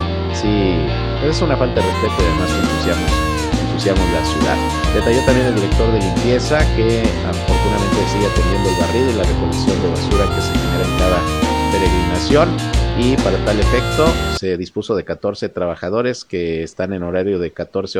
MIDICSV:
0, 0, Header, 1, 5, 480
1, 0, Start_track
1, 0, Tempo, 439560
1, 487, Time_signature, 4, 2, 24, 8
1, 15700, End_track
2, 0, Start_track
2, 0, Title_t, "Harmonica"
2, 0, Program_c, 0, 22
2, 1951, Note_on_c, 0, 70, 96
2, 2094, Note_off_c, 0, 70, 0
2, 2109, Note_on_c, 0, 72, 79
2, 2253, Note_off_c, 0, 72, 0
2, 2265, Note_on_c, 0, 74, 73
2, 2412, Note_on_c, 0, 72, 77
2, 2428, Note_off_c, 0, 74, 0
2, 2590, Note_on_c, 0, 73, 78
2, 2607, Note_off_c, 0, 72, 0
2, 2753, Note_on_c, 0, 77, 71
2, 2769, Note_off_c, 0, 73, 0
2, 2895, Note_off_c, 0, 77, 0
2, 2921, Note_on_c, 0, 73, 80
2, 3060, Note_off_c, 0, 73, 0
2, 3086, Note_on_c, 0, 77, 81
2, 3245, Note_on_c, 0, 79, 77
2, 3261, Note_off_c, 0, 77, 0
2, 3382, Note_off_c, 0, 79, 0
2, 3399, Note_on_c, 0, 73, 94
2, 3850, Note_off_c, 0, 73, 0
2, 4358, Note_on_c, 0, 70, 94
2, 4684, Note_on_c, 0, 73, 76
2, 4700, Note_off_c, 0, 70, 0
2, 4842, Note_on_c, 0, 70, 89
2, 4858, Note_off_c, 0, 73, 0
2, 5137, Note_off_c, 0, 70, 0
2, 5170, Note_on_c, 0, 73, 77
2, 5315, Note_on_c, 0, 75, 87
2, 5332, Note_off_c, 0, 73, 0
2, 5458, Note_off_c, 0, 75, 0
2, 5470, Note_on_c, 0, 82, 78
2, 5616, Note_off_c, 0, 82, 0
2, 5644, Note_on_c, 0, 82, 86
2, 6094, Note_off_c, 0, 82, 0
2, 8210, Note_on_c, 0, 70, 96
2, 8527, Note_on_c, 0, 73, 83
2, 8543, Note_off_c, 0, 70, 0
2, 8689, Note_on_c, 0, 70, 94
2, 8706, Note_off_c, 0, 73, 0
2, 9014, Note_on_c, 0, 73, 83
2, 9030, Note_off_c, 0, 70, 0
2, 9149, Note_off_c, 0, 73, 0
2, 9165, Note_on_c, 0, 73, 84
2, 9305, Note_off_c, 0, 73, 0
2, 9321, Note_on_c, 0, 82, 76
2, 9462, Note_off_c, 0, 82, 0
2, 9474, Note_on_c, 0, 82, 103
2, 9929, Note_off_c, 0, 82, 0
2, 11071, Note_on_c, 0, 75, 92
2, 11217, Note_off_c, 0, 75, 0
2, 11246, Note_on_c, 0, 77, 80
2, 11856, Note_on_c, 0, 75, 87
2, 11872, Note_off_c, 0, 77, 0
2, 12008, Note_off_c, 0, 75, 0
2, 12020, Note_on_c, 0, 75, 90
2, 12175, Note_on_c, 0, 73, 81
2, 12191, Note_off_c, 0, 75, 0
2, 12341, Note_on_c, 0, 75, 86
2, 12358, Note_off_c, 0, 73, 0
2, 12486, Note_on_c, 0, 70, 106
2, 12503, Note_off_c, 0, 75, 0
2, 13417, Note_off_c, 0, 70, 0
2, 14914, Note_on_c, 0, 73, 83
2, 15076, Note_on_c, 0, 77, 88
2, 15092, Note_off_c, 0, 73, 0
2, 15700, Note_off_c, 0, 77, 0
2, 15700, End_track
3, 0, Start_track
3, 0, Title_t, "Overdriven electric guitar"
3, 0, Program_c, 1, 29
3, 5, Note_on_c, 1, 46, 70
3, 9, Note_on_c, 1, 55, 85
3, 285, Note_off_c, 1, 46, 0
3, 288, Note_off_c, 1, 55, 0
3, 314, Note_on_c, 1, 46, 80
3, 320, Note_on_c, 1, 53, 77
3, 461, Note_off_c, 1, 46, 0
3, 471, Note_off_c, 1, 53, 0
3, 474, Note_on_c, 1, 46, 78
3, 483, Note_on_c, 1, 53, 93
3, 926, Note_off_c, 1, 46, 0
3, 931, Note_off_c, 1, 53, 0
3, 951, Note_on_c, 1, 46, 84
3, 955, Note_on_c, 1, 55, 81
3, 1239, Note_off_c, 1, 46, 0
3, 1240, Note_off_c, 1, 55, 0
3, 1264, Note_on_c, 1, 46, 70
3, 1267, Note_on_c, 1, 53, 79
3, 1413, Note_off_c, 1, 46, 0
3, 1419, Note_off_c, 1, 53, 0
3, 1426, Note_on_c, 1, 46, 74
3, 1432, Note_on_c, 1, 53, 87
3, 1882, Note_off_c, 1, 46, 0
3, 1885, Note_off_c, 1, 53, 0
3, 1916, Note_on_c, 1, 46, 72
3, 1920, Note_on_c, 1, 55, 78
3, 2201, Note_off_c, 1, 46, 0
3, 2203, Note_off_c, 1, 55, 0
3, 2231, Note_on_c, 1, 46, 74
3, 2238, Note_on_c, 1, 53, 77
3, 2386, Note_off_c, 1, 46, 0
3, 2390, Note_off_c, 1, 53, 0
3, 2394, Note_on_c, 1, 51, 77
3, 2400, Note_on_c, 1, 58, 87
3, 2847, Note_off_c, 1, 51, 0
3, 2850, Note_off_c, 1, 58, 0
3, 2872, Note_on_c, 1, 51, 85
3, 2876, Note_on_c, 1, 60, 88
3, 3159, Note_off_c, 1, 51, 0
3, 3162, Note_off_c, 1, 60, 0
3, 3177, Note_on_c, 1, 51, 74
3, 3184, Note_on_c, 1, 58, 81
3, 3336, Note_off_c, 1, 51, 0
3, 3343, Note_off_c, 1, 58, 0
3, 3349, Note_on_c, 1, 51, 76
3, 3354, Note_on_c, 1, 58, 82
3, 3805, Note_off_c, 1, 51, 0
3, 3807, Note_off_c, 1, 58, 0
3, 3827, Note_on_c, 1, 51, 75
3, 3832, Note_on_c, 1, 60, 85
3, 4117, Note_off_c, 1, 51, 0
3, 4120, Note_off_c, 1, 60, 0
3, 4148, Note_on_c, 1, 51, 82
3, 4154, Note_on_c, 1, 58, 79
3, 4299, Note_off_c, 1, 51, 0
3, 4309, Note_off_c, 1, 58, 0
3, 4312, Note_on_c, 1, 51, 87
3, 4320, Note_on_c, 1, 58, 94
3, 4767, Note_off_c, 1, 51, 0
3, 4771, Note_off_c, 1, 58, 0
3, 4805, Note_on_c, 1, 51, 79
3, 4810, Note_on_c, 1, 60, 90
3, 5087, Note_off_c, 1, 51, 0
3, 5090, Note_off_c, 1, 60, 0
3, 5119, Note_on_c, 1, 51, 67
3, 5125, Note_on_c, 1, 58, 79
3, 5272, Note_off_c, 1, 51, 0
3, 5275, Note_off_c, 1, 58, 0
3, 5286, Note_on_c, 1, 51, 73
3, 5288, Note_on_c, 1, 58, 91
3, 5735, Note_off_c, 1, 51, 0
3, 5736, Note_off_c, 1, 58, 0
3, 5766, Note_on_c, 1, 51, 75
3, 5775, Note_on_c, 1, 60, 89
3, 6048, Note_off_c, 1, 51, 0
3, 6053, Note_off_c, 1, 60, 0
3, 6071, Note_on_c, 1, 51, 78
3, 6074, Note_on_c, 1, 58, 83
3, 6229, Note_off_c, 1, 51, 0
3, 6230, Note_off_c, 1, 58, 0
3, 6241, Note_on_c, 1, 46, 80
3, 6242, Note_on_c, 1, 53, 91
3, 6692, Note_off_c, 1, 46, 0
3, 6693, Note_off_c, 1, 53, 0
3, 6723, Note_on_c, 1, 46, 75
3, 6731, Note_on_c, 1, 55, 88
3, 7007, Note_off_c, 1, 46, 0
3, 7012, Note_off_c, 1, 55, 0
3, 7033, Note_on_c, 1, 46, 69
3, 7041, Note_on_c, 1, 53, 73
3, 7187, Note_off_c, 1, 46, 0
3, 7194, Note_off_c, 1, 53, 0
3, 7201, Note_on_c, 1, 46, 73
3, 7205, Note_on_c, 1, 53, 99
3, 7653, Note_off_c, 1, 46, 0
3, 7655, Note_off_c, 1, 53, 0
3, 7682, Note_on_c, 1, 46, 82
3, 7691, Note_on_c, 1, 55, 80
3, 7967, Note_off_c, 1, 46, 0
3, 7971, Note_off_c, 1, 55, 0
3, 8006, Note_on_c, 1, 46, 74
3, 8010, Note_on_c, 1, 53, 90
3, 8157, Note_off_c, 1, 46, 0
3, 8159, Note_off_c, 1, 53, 0
3, 8176, Note_on_c, 1, 46, 84
3, 8181, Note_on_c, 1, 53, 90
3, 8621, Note_off_c, 1, 46, 0
3, 8623, Note_off_c, 1, 53, 0
3, 8653, Note_on_c, 1, 46, 76
3, 8660, Note_on_c, 1, 55, 92
3, 8932, Note_off_c, 1, 46, 0
3, 8936, Note_off_c, 1, 55, 0
3, 8971, Note_on_c, 1, 46, 69
3, 8980, Note_on_c, 1, 53, 76
3, 9119, Note_off_c, 1, 46, 0
3, 9124, Note_off_c, 1, 53, 0
3, 9143, Note_on_c, 1, 46, 75
3, 9152, Note_on_c, 1, 53, 90
3, 9584, Note_off_c, 1, 46, 0
3, 9588, Note_off_c, 1, 53, 0
3, 9615, Note_on_c, 1, 46, 82
3, 9621, Note_on_c, 1, 55, 82
3, 9893, Note_off_c, 1, 46, 0
3, 9897, Note_off_c, 1, 55, 0
3, 9923, Note_on_c, 1, 46, 76
3, 9929, Note_on_c, 1, 53, 82
3, 10075, Note_off_c, 1, 46, 0
3, 10078, Note_off_c, 1, 53, 0
3, 10090, Note_on_c, 1, 41, 77
3, 10098, Note_on_c, 1, 48, 84
3, 10537, Note_off_c, 1, 41, 0
3, 10541, Note_off_c, 1, 48, 0
3, 10565, Note_on_c, 1, 41, 86
3, 10573, Note_on_c, 1, 50, 84
3, 10848, Note_off_c, 1, 41, 0
3, 10852, Note_off_c, 1, 50, 0
3, 10875, Note_on_c, 1, 41, 77
3, 10879, Note_on_c, 1, 48, 82
3, 11024, Note_off_c, 1, 41, 0
3, 11030, Note_off_c, 1, 48, 0
3, 11037, Note_on_c, 1, 41, 77
3, 11043, Note_on_c, 1, 48, 89
3, 11490, Note_off_c, 1, 41, 0
3, 11493, Note_off_c, 1, 48, 0
3, 11523, Note_on_c, 1, 41, 72
3, 11527, Note_on_c, 1, 50, 84
3, 11806, Note_off_c, 1, 41, 0
3, 11808, Note_off_c, 1, 50, 0
3, 11823, Note_on_c, 1, 41, 75
3, 11831, Note_on_c, 1, 48, 81
3, 11984, Note_off_c, 1, 41, 0
3, 11985, Note_off_c, 1, 48, 0
3, 11990, Note_on_c, 1, 51, 79
3, 11998, Note_on_c, 1, 58, 94
3, 12445, Note_off_c, 1, 51, 0
3, 12450, Note_off_c, 1, 58, 0
3, 12469, Note_on_c, 1, 51, 79
3, 12479, Note_on_c, 1, 60, 85
3, 12759, Note_off_c, 1, 51, 0
3, 12764, Note_off_c, 1, 60, 0
3, 12784, Note_on_c, 1, 51, 71
3, 12791, Note_on_c, 1, 58, 84
3, 12927, Note_off_c, 1, 51, 0
3, 12931, Note_off_c, 1, 58, 0
3, 12940, Note_on_c, 1, 51, 81
3, 12944, Note_on_c, 1, 58, 92
3, 13400, Note_off_c, 1, 51, 0
3, 13402, Note_off_c, 1, 58, 0
3, 13419, Note_on_c, 1, 51, 80
3, 13424, Note_on_c, 1, 60, 83
3, 13713, Note_off_c, 1, 51, 0
3, 13715, Note_off_c, 1, 60, 0
3, 13730, Note_on_c, 1, 51, 69
3, 13733, Note_on_c, 1, 58, 89
3, 13893, Note_off_c, 1, 51, 0
3, 13897, Note_off_c, 1, 58, 0
3, 13897, Note_on_c, 1, 46, 84
3, 13903, Note_on_c, 1, 53, 85
3, 14357, Note_off_c, 1, 46, 0
3, 14360, Note_off_c, 1, 53, 0
3, 14389, Note_on_c, 1, 46, 71
3, 14395, Note_on_c, 1, 55, 83
3, 14677, Note_off_c, 1, 46, 0
3, 14680, Note_off_c, 1, 55, 0
3, 14702, Note_on_c, 1, 46, 73
3, 14708, Note_on_c, 1, 53, 83
3, 14856, Note_off_c, 1, 46, 0
3, 14860, Note_off_c, 1, 53, 0
3, 14869, Note_on_c, 1, 46, 77
3, 14873, Note_on_c, 1, 53, 89
3, 15322, Note_off_c, 1, 46, 0
3, 15324, Note_off_c, 1, 53, 0
3, 15354, Note_on_c, 1, 46, 71
3, 15361, Note_on_c, 1, 55, 89
3, 15638, Note_off_c, 1, 46, 0
3, 15642, Note_off_c, 1, 55, 0
3, 15661, Note_on_c, 1, 46, 83
3, 15666, Note_on_c, 1, 53, 89
3, 15700, Note_off_c, 1, 46, 0
3, 15700, Note_off_c, 1, 53, 0
3, 15700, End_track
4, 0, Start_track
4, 0, Title_t, "Fingered electric bass"
4, 0, Program_c, 2, 33
4, 0, Note_on_c, 2, 41, 84
4, 419, Note_off_c, 2, 41, 0
4, 484, Note_on_c, 2, 34, 91
4, 755, Note_off_c, 2, 34, 0
4, 782, Note_on_c, 2, 34, 78
4, 935, Note_off_c, 2, 34, 0
4, 952, Note_on_c, 2, 34, 82
4, 1375, Note_off_c, 2, 34, 0
4, 1425, Note_on_c, 2, 34, 86
4, 1851, Note_off_c, 2, 34, 0
4, 1920, Note_on_c, 2, 41, 81
4, 2340, Note_off_c, 2, 41, 0
4, 2400, Note_on_c, 2, 39, 81
4, 2673, Note_off_c, 2, 39, 0
4, 2722, Note_on_c, 2, 39, 78
4, 2867, Note_off_c, 2, 39, 0
4, 2879, Note_on_c, 2, 39, 86
4, 3300, Note_off_c, 2, 39, 0
4, 3362, Note_on_c, 2, 39, 85
4, 3782, Note_off_c, 2, 39, 0
4, 3845, Note_on_c, 2, 46, 85
4, 4264, Note_off_c, 2, 46, 0
4, 4333, Note_on_c, 2, 39, 84
4, 4602, Note_off_c, 2, 39, 0
4, 4628, Note_on_c, 2, 39, 81
4, 4780, Note_off_c, 2, 39, 0
4, 4791, Note_on_c, 2, 39, 88
4, 5216, Note_off_c, 2, 39, 0
4, 5284, Note_on_c, 2, 39, 91
4, 5704, Note_off_c, 2, 39, 0
4, 5766, Note_on_c, 2, 46, 89
4, 6186, Note_off_c, 2, 46, 0
4, 6246, Note_on_c, 2, 34, 91
4, 6519, Note_off_c, 2, 34, 0
4, 6551, Note_on_c, 2, 34, 84
4, 6703, Note_off_c, 2, 34, 0
4, 6715, Note_on_c, 2, 34, 89
4, 7140, Note_off_c, 2, 34, 0
4, 7209, Note_on_c, 2, 34, 85
4, 7628, Note_off_c, 2, 34, 0
4, 7695, Note_on_c, 2, 41, 92
4, 8111, Note_off_c, 2, 41, 0
4, 8170, Note_on_c, 2, 34, 83
4, 8442, Note_off_c, 2, 34, 0
4, 8490, Note_on_c, 2, 34, 82
4, 8634, Note_off_c, 2, 34, 0
4, 8664, Note_on_c, 2, 34, 87
4, 9076, Note_off_c, 2, 34, 0
4, 9134, Note_on_c, 2, 34, 91
4, 9550, Note_off_c, 2, 34, 0
4, 9614, Note_on_c, 2, 41, 85
4, 10030, Note_off_c, 2, 41, 0
4, 10090, Note_on_c, 2, 29, 86
4, 10361, Note_off_c, 2, 29, 0
4, 10411, Note_on_c, 2, 29, 82
4, 10555, Note_off_c, 2, 29, 0
4, 10566, Note_on_c, 2, 29, 87
4, 10986, Note_off_c, 2, 29, 0
4, 11043, Note_on_c, 2, 29, 82
4, 11463, Note_off_c, 2, 29, 0
4, 11522, Note_on_c, 2, 36, 87
4, 11994, Note_off_c, 2, 36, 0
4, 11994, Note_on_c, 2, 39, 92
4, 12271, Note_off_c, 2, 39, 0
4, 12310, Note_on_c, 2, 39, 81
4, 12461, Note_off_c, 2, 39, 0
4, 12477, Note_on_c, 2, 39, 92
4, 12899, Note_off_c, 2, 39, 0
4, 12954, Note_on_c, 2, 39, 89
4, 13377, Note_off_c, 2, 39, 0
4, 13433, Note_on_c, 2, 46, 87
4, 13856, Note_off_c, 2, 46, 0
4, 13914, Note_on_c, 2, 34, 88
4, 14189, Note_off_c, 2, 34, 0
4, 14213, Note_on_c, 2, 34, 82
4, 14370, Note_off_c, 2, 34, 0
4, 14403, Note_on_c, 2, 34, 91
4, 14820, Note_off_c, 2, 34, 0
4, 14880, Note_on_c, 2, 34, 91
4, 15298, Note_off_c, 2, 34, 0
4, 15354, Note_on_c, 2, 39, 91
4, 15700, Note_off_c, 2, 39, 0
4, 15700, End_track
5, 0, Start_track
5, 0, Title_t, "Drums"
5, 2396, Note_on_c, 9, 42, 71
5, 2397, Note_on_c, 9, 36, 97
5, 2400, Note_on_c, 9, 38, 31
5, 2505, Note_off_c, 9, 42, 0
5, 2506, Note_off_c, 9, 36, 0
5, 2509, Note_off_c, 9, 38, 0
5, 2708, Note_on_c, 9, 42, 58
5, 2712, Note_on_c, 9, 38, 31
5, 2817, Note_off_c, 9, 42, 0
5, 2822, Note_off_c, 9, 38, 0
5, 2875, Note_on_c, 9, 42, 74
5, 2880, Note_on_c, 9, 38, 100
5, 2984, Note_off_c, 9, 42, 0
5, 2989, Note_off_c, 9, 38, 0
5, 3192, Note_on_c, 9, 42, 60
5, 3301, Note_off_c, 9, 42, 0
5, 3360, Note_on_c, 9, 36, 103
5, 3361, Note_on_c, 9, 42, 79
5, 3470, Note_off_c, 9, 36, 0
5, 3470, Note_off_c, 9, 42, 0
5, 3681, Note_on_c, 9, 42, 56
5, 3790, Note_off_c, 9, 42, 0
5, 3847, Note_on_c, 9, 36, 76
5, 3857, Note_on_c, 9, 42, 85
5, 3861, Note_on_c, 9, 38, 108
5, 3956, Note_off_c, 9, 36, 0
5, 3966, Note_off_c, 9, 42, 0
5, 3970, Note_off_c, 9, 38, 0
5, 4159, Note_on_c, 9, 42, 67
5, 4268, Note_off_c, 9, 42, 0
5, 4327, Note_on_c, 9, 36, 101
5, 4330, Note_on_c, 9, 42, 80
5, 4436, Note_off_c, 9, 36, 0
5, 4439, Note_off_c, 9, 42, 0
5, 4645, Note_on_c, 9, 42, 64
5, 4754, Note_off_c, 9, 42, 0
5, 4812, Note_on_c, 9, 42, 79
5, 4816, Note_on_c, 9, 38, 102
5, 4921, Note_off_c, 9, 42, 0
5, 4925, Note_off_c, 9, 38, 0
5, 5123, Note_on_c, 9, 42, 63
5, 5233, Note_off_c, 9, 42, 0
5, 5284, Note_on_c, 9, 42, 80
5, 5285, Note_on_c, 9, 36, 111
5, 5393, Note_off_c, 9, 42, 0
5, 5394, Note_off_c, 9, 36, 0
5, 5596, Note_on_c, 9, 42, 60
5, 5705, Note_off_c, 9, 42, 0
5, 5765, Note_on_c, 9, 36, 80
5, 5767, Note_on_c, 9, 42, 79
5, 5772, Note_on_c, 9, 38, 110
5, 5874, Note_off_c, 9, 36, 0
5, 5876, Note_off_c, 9, 42, 0
5, 5881, Note_off_c, 9, 38, 0
5, 6080, Note_on_c, 9, 42, 60
5, 6190, Note_off_c, 9, 42, 0
5, 6243, Note_on_c, 9, 36, 105
5, 6245, Note_on_c, 9, 42, 73
5, 6353, Note_off_c, 9, 36, 0
5, 6354, Note_off_c, 9, 42, 0
5, 6557, Note_on_c, 9, 42, 56
5, 6666, Note_off_c, 9, 42, 0
5, 6729, Note_on_c, 9, 42, 73
5, 6734, Note_on_c, 9, 38, 94
5, 6838, Note_off_c, 9, 42, 0
5, 6843, Note_off_c, 9, 38, 0
5, 7041, Note_on_c, 9, 42, 60
5, 7150, Note_off_c, 9, 42, 0
5, 7206, Note_on_c, 9, 36, 108
5, 7207, Note_on_c, 9, 42, 79
5, 7212, Note_on_c, 9, 38, 32
5, 7315, Note_off_c, 9, 36, 0
5, 7316, Note_off_c, 9, 42, 0
5, 7321, Note_off_c, 9, 38, 0
5, 7526, Note_on_c, 9, 42, 59
5, 7636, Note_off_c, 9, 42, 0
5, 7691, Note_on_c, 9, 36, 78
5, 7692, Note_on_c, 9, 42, 80
5, 7696, Note_on_c, 9, 38, 106
5, 7800, Note_off_c, 9, 36, 0
5, 7801, Note_off_c, 9, 42, 0
5, 7805, Note_off_c, 9, 38, 0
5, 8002, Note_on_c, 9, 42, 64
5, 8111, Note_off_c, 9, 42, 0
5, 8169, Note_on_c, 9, 42, 79
5, 8170, Note_on_c, 9, 36, 107
5, 8173, Note_on_c, 9, 38, 31
5, 8278, Note_off_c, 9, 42, 0
5, 8280, Note_off_c, 9, 36, 0
5, 8283, Note_off_c, 9, 38, 0
5, 8489, Note_on_c, 9, 42, 62
5, 8598, Note_off_c, 9, 42, 0
5, 8647, Note_on_c, 9, 42, 84
5, 8651, Note_on_c, 9, 38, 100
5, 8756, Note_off_c, 9, 42, 0
5, 8760, Note_off_c, 9, 38, 0
5, 8961, Note_on_c, 9, 42, 62
5, 9071, Note_off_c, 9, 42, 0
5, 9122, Note_on_c, 9, 42, 88
5, 9132, Note_on_c, 9, 36, 112
5, 9232, Note_off_c, 9, 42, 0
5, 9241, Note_off_c, 9, 36, 0
5, 9442, Note_on_c, 9, 42, 59
5, 9551, Note_off_c, 9, 42, 0
5, 9611, Note_on_c, 9, 42, 81
5, 9615, Note_on_c, 9, 38, 110
5, 9720, Note_off_c, 9, 42, 0
5, 9724, Note_off_c, 9, 38, 0
5, 9917, Note_on_c, 9, 42, 60
5, 10026, Note_off_c, 9, 42, 0
5, 10084, Note_on_c, 9, 42, 81
5, 10090, Note_on_c, 9, 36, 104
5, 10193, Note_off_c, 9, 42, 0
5, 10199, Note_off_c, 9, 36, 0
5, 10399, Note_on_c, 9, 42, 59
5, 10508, Note_off_c, 9, 42, 0
5, 10560, Note_on_c, 9, 42, 73
5, 10564, Note_on_c, 9, 38, 102
5, 10669, Note_off_c, 9, 42, 0
5, 10674, Note_off_c, 9, 38, 0
5, 10869, Note_on_c, 9, 42, 58
5, 10978, Note_off_c, 9, 42, 0
5, 11042, Note_on_c, 9, 42, 78
5, 11043, Note_on_c, 9, 36, 104
5, 11046, Note_on_c, 9, 38, 30
5, 11151, Note_off_c, 9, 42, 0
5, 11152, Note_off_c, 9, 36, 0
5, 11156, Note_off_c, 9, 38, 0
5, 11360, Note_on_c, 9, 42, 57
5, 11469, Note_off_c, 9, 42, 0
5, 11518, Note_on_c, 9, 42, 80
5, 11519, Note_on_c, 9, 36, 76
5, 11522, Note_on_c, 9, 38, 109
5, 11627, Note_off_c, 9, 42, 0
5, 11629, Note_off_c, 9, 36, 0
5, 11632, Note_off_c, 9, 38, 0
5, 11832, Note_on_c, 9, 42, 66
5, 11941, Note_off_c, 9, 42, 0
5, 11997, Note_on_c, 9, 36, 101
5, 11999, Note_on_c, 9, 42, 78
5, 12003, Note_on_c, 9, 38, 32
5, 12106, Note_off_c, 9, 36, 0
5, 12108, Note_off_c, 9, 42, 0
5, 12113, Note_off_c, 9, 38, 0
5, 12301, Note_on_c, 9, 42, 59
5, 12410, Note_off_c, 9, 42, 0
5, 12469, Note_on_c, 9, 42, 79
5, 12474, Note_on_c, 9, 38, 99
5, 12579, Note_off_c, 9, 42, 0
5, 12583, Note_off_c, 9, 38, 0
5, 12790, Note_on_c, 9, 42, 61
5, 12899, Note_off_c, 9, 42, 0
5, 12948, Note_on_c, 9, 42, 86
5, 12952, Note_on_c, 9, 36, 105
5, 13057, Note_off_c, 9, 42, 0
5, 13061, Note_off_c, 9, 36, 0
5, 13263, Note_on_c, 9, 42, 61
5, 13372, Note_off_c, 9, 42, 0
5, 13432, Note_on_c, 9, 42, 86
5, 13433, Note_on_c, 9, 36, 74
5, 13436, Note_on_c, 9, 38, 110
5, 13541, Note_off_c, 9, 42, 0
5, 13543, Note_off_c, 9, 36, 0
5, 13545, Note_off_c, 9, 38, 0
5, 13742, Note_on_c, 9, 42, 67
5, 13851, Note_off_c, 9, 42, 0
5, 13902, Note_on_c, 9, 42, 82
5, 13907, Note_on_c, 9, 38, 31
5, 13910, Note_on_c, 9, 36, 112
5, 14011, Note_off_c, 9, 42, 0
5, 14016, Note_off_c, 9, 38, 0
5, 14020, Note_off_c, 9, 36, 0
5, 14217, Note_on_c, 9, 42, 60
5, 14327, Note_off_c, 9, 42, 0
5, 14388, Note_on_c, 9, 42, 76
5, 14393, Note_on_c, 9, 38, 100
5, 14497, Note_off_c, 9, 42, 0
5, 14502, Note_off_c, 9, 38, 0
5, 14704, Note_on_c, 9, 42, 56
5, 14708, Note_on_c, 9, 38, 31
5, 14813, Note_off_c, 9, 42, 0
5, 14818, Note_off_c, 9, 38, 0
5, 14875, Note_on_c, 9, 36, 112
5, 14875, Note_on_c, 9, 42, 81
5, 14984, Note_off_c, 9, 36, 0
5, 14984, Note_off_c, 9, 42, 0
5, 15191, Note_on_c, 9, 42, 57
5, 15300, Note_off_c, 9, 42, 0
5, 15356, Note_on_c, 9, 36, 81
5, 15359, Note_on_c, 9, 42, 82
5, 15363, Note_on_c, 9, 38, 109
5, 15466, Note_off_c, 9, 36, 0
5, 15468, Note_off_c, 9, 42, 0
5, 15472, Note_off_c, 9, 38, 0
5, 15700, End_track
0, 0, End_of_file